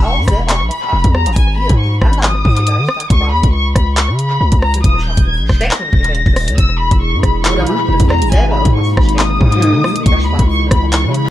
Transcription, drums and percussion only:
0.28 kick loud
0.28 cross-stick loud
0.28 closed hi-hat medium
0.49 clap loud
0.49 closed hi-hat medium
0.71 closed hi-hat medium
1.04 kick loud
1.04 closed hi-hat medium
1.15 cross-stick medium
1.26 closed hi-hat medium
1.36 kick loud
1.36 closed hi-hat medium
1.69 kick loud
1.69 closed hi-hat medium
2.02 kick loud
2.02 cross-stick medium
2.13 closed hi-hat medium
2.23 clap loud
2.45 kick loud
2.57 closed hi-hat medium
2.67 closed hi-hat medium
2.89 cross-stick medium
3.00 closed hi-hat medium
3.10 kick loud
3.10 closed hi-hat loud
3.43 kick loud
3.43 closed hi-hat medium
3.75 kick loud
3.75 cross-stick medium
3.75 closed hi-hat medium
3.97 clap loud
3.97 closed hi-hat medium
4.19 closed hi-hat medium
4.52 kick loud
4.52 closed hi-hat medium
4.62 cross-stick medium
4.74 closed hi-hat medium
4.84 kick loud
4.84 closed hi-hat loud
5.17 kick loud
5.17 closed hi-hat medium
5.49 kick loud
5.49 cross-stick medium
5.61 closed hi-hat medium
5.71 clap loud
5.93 kick loud
6.04 closed hi-hat medium
6.15 closed hi-hat soft
6.26 kick loud
6.36 cross-stick medium
6.36 open hi-hat medium
6.48 closed hi-hat medium
6.58 kick loud
6.58 closed hi-hat loud
6.91 kick loud
6.91 closed hi-hat medium
7.23 kick loud
7.23 cross-stick medium
7.23 closed hi-hat medium
7.45 clap loud
7.45 closed hi-hat medium
7.67 closed hi-hat medium
8.00 kick loud
8.00 closed hi-hat medium
8.10 cross-stick medium
8.22 closed hi-hat medium
8.32 kick loud
8.32 closed hi-hat medium
8.65 kick loud
8.65 closed hi-hat medium
8.97 kick loud
8.97 cross-stick loud
9.09 closed hi-hat medium
9.19 clap loud
9.41 kick loud
9.52 closed hi-hat medium
9.62 closed hi-hat medium
9.84 cross-stick medium
9.96 closed hi-hat medium
10.06 kick loud
10.06 closed hi-hat loud
10.39 kick loud
10.39 closed hi-hat medium
10.71 kick loud
10.71 cross-stick medium
10.71 closed hi-hat medium
10.93 clap loud
10.93 closed hi-hat medium
11.14 closed hi-hat medium

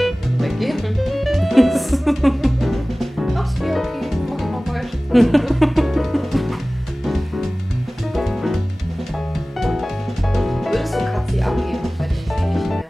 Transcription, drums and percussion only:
0.12 kick medium
0.23 hi-hat pedal soft
0.23 ride medium
0.39 snare medium
0.39 ride soft
0.50 ride medium
0.60 snare soft
0.69 snare soft
0.78 hi-hat pedal medium
0.78 ride medium
0.95 kick medium
0.95 ride soft
1.06 snare soft
1.06 ride medium
1.23 kick medium
1.34 hi-hat pedal medium
1.34 ride medium
1.51 snare medium
1.51 ride medium
1.88 hi-hat pedal medium
1.88 ride medium
2.16 ride medium
2.43 hi-hat pedal medium
2.43 ride medium
2.60 snare medium
2.60 ride medium
2.72 snare medium
2.89 snare medium
3.00 snare medium
3.00 hi-hat pedal medium
3.17 mid tom medium
3.28 kick medium
3.28 crash medium
3.45 ride soft
3.56 hi-hat pedal medium
3.56 ride medium
3.73 ride soft
3.84 ride medium
4.01 snare medium
4.12 hi-hat pedal medium
4.12 ride medium
4.28 ride soft
4.39 ride medium
4.66 hi-hat pedal soft
4.66 ride medium
4.82 snare soft
4.82 ride soft
4.92 ride medium
5.21 hi-hat pedal medium
5.21 ride medium
5.37 ride medium
5.48 ride medium
5.76 hi-hat pedal medium
5.76 ride medium
5.93 ride soft
6.04 ride medium
6.15 snare soft
6.23 snare soft
6.31 hi-hat pedal medium
6.31 ride medium
6.49 snare soft
6.49 ride soft
6.60 ride medium
6.86 hi-hat pedal medium
6.86 ride medium
7.04 snare soft
7.04 ride soft
7.15 ride medium
7.43 hi-hat pedal medium
7.43 ride medium
7.59 ride soft
7.71 ride medium
7.87 snare soft
7.98 hi-hat pedal medium
7.98 ride medium
8.15 kick soft
8.15 ride soft
8.26 ride medium
8.36 snare soft
8.45 snare soft
8.54 hi-hat pedal soft
8.54 ride medium
8.70 ride medium
8.79 ride medium
8.89 snare soft
8.99 snare soft
9.06 hi-hat pedal medium
9.06 ride medium
9.35 ride medium
9.62 hi-hat pedal medium
9.62 ride medium
9.79 ride medium
9.89 ride medium
9.99 snare soft
10.08 snare soft
10.16 hi-hat pedal medium
10.16 ride medium
10.34 snare soft
10.34 ride medium
10.62 snare soft
10.73 hi-hat pedal medium
10.73 ride medium
10.99 snare soft
10.99 ride medium
11.17 kick medium
11.28 hi-hat pedal medium
11.28 ride medium
11.57 snare medium
11.73 snare medium
11.83 snare medium
11.83 hi-hat pedal soft
11.99 mid tom medium
12.10 kick medium
12.10 crash medium
12.27 kick medium
12.37 hi-hat pedal medium
12.37 ride medium
12.54 snare soft
12.54 ride soft
12.65 ride medium

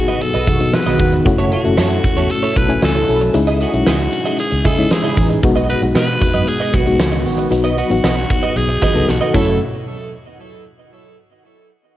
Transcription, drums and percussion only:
0.08 closed hi-hat soft
0.21 closed hi-hat medium
0.21 tambourine soft
0.34 closed hi-hat soft
0.47 kick medium
0.47 closed hi-hat medium
0.47 tambourine soft
0.60 closed hi-hat medium
0.73 snare loud
0.73 tambourine medium
0.86 closed hi-hat soft
0.99 kick medium
0.99 open hi-hat medium
0.99 tambourine soft
1.13 closed hi-hat medium
1.25 kick loud
1.25 closed hi-hat medium
1.25 tambourine soft
1.39 closed hi-hat medium
1.52 closed hi-hat medium
1.52 tambourine soft
1.65 closed hi-hat soft
1.77 snare loud
1.77 tambourine medium
1.91 closed hi-hat medium
2.04 kick loud
2.04 closed hi-hat medium
2.04 tambourine soft
2.17 closed hi-hat soft
2.30 closed hi-hat medium
2.30 tambourine soft
2.43 closed hi-hat medium
2.56 kick medium
2.56 closed hi-hat medium
2.56 tambourine soft
2.69 closed hi-hat medium
2.82 snare loud
2.82 tambourine medium
2.95 closed hi-hat soft
3.08 open hi-hat medium
3.08 tambourine soft
3.21 closed hi-hat medium
3.34 closed hi-hat medium
3.34 tambourine soft
3.47 closed hi-hat medium
3.61 closed hi-hat medium
3.74 closed hi-hat soft
3.86 snare loud
3.86 tambourine medium
4.00 closed hi-hat medium
4.13 closed hi-hat medium
4.13 tambourine soft
4.26 closed hi-hat soft
4.39 closed hi-hat medium
4.39 tambourine soft
4.52 closed hi-hat medium
4.65 kick medium
4.65 closed hi-hat medium
4.65 tambourine soft
4.78 closed hi-hat medium
4.91 snare loud
4.91 tambourine medium
5.04 closed hi-hat soft
5.17 kick medium
5.17 open hi-hat medium
5.17 tambourine soft
5.30 closed hi-hat medium
5.43 kick loud
5.43 closed hi-hat medium
5.43 tambourine soft
5.56 closed hi-hat medium
5.69 closed hi-hat medium
5.69 tambourine soft
5.82 closed hi-hat soft
5.95 snare loud
5.95 tambourine medium
6.09 closed hi-hat medium
6.21 kick loud
6.21 closed hi-hat medium
6.21 tambourine medium
6.35 closed hi-hat soft
6.47 closed hi-hat medium
6.47 tambourine soft
6.60 closed hi-hat soft
6.74 kick medium
6.74 closed hi-hat medium
6.74 tambourine soft
6.87 closed hi-hat medium
6.99 snare loud
6.99 tambourine medium
7.13 closed hi-hat soft
7.26 open hi-hat medium
7.26 tambourine soft
7.39 closed hi-hat medium
7.52 closed hi-hat medium
7.52 tambourine soft
7.65 closed hi-hat medium
7.78 closed hi-hat medium
7.78 tambourine soft
7.91 closed hi-hat soft
8.04 snare loud
8.04 tambourine medium
8.17 closed hi-hat medium
8.30 kick loud
8.30 closed hi-hat medium
8.30 tambourine soft
8.43 closed hi-hat medium
8.56 closed hi-hat medium
8.56 tambourine soft
8.69 closed hi-hat soft
8.82 kick medium
8.82 closed hi-hat medium
8.82 tambourine soft
8.95 closed hi-hat medium
9.08 snare medium
9.08 tambourine medium
9.34 kick loud
9.34 crash medium
9.34 tambourine medium

